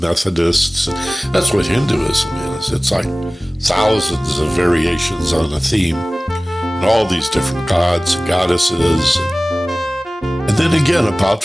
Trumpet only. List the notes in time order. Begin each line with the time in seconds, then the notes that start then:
0.88 A4
1.07 G4
1.24 F4
1.97 A4
3.77 A4
3.94 G4
4.12 F4
4.84 F4
5.93 A4
6.11 C5
6.29 A4
6.47 A4
7.02 F4
7.19 A4
7.37 A4
7.54 G4
7.73 F4
7.83 A4
7.90 G4
8.43 F4
8.79 A4
8.97 C5
9.14 C5
9.32 D5
9.67 C5
10.05 F4
10.22 F4
10.40 G4
10.57 F4
10.75 F4
11.10 A4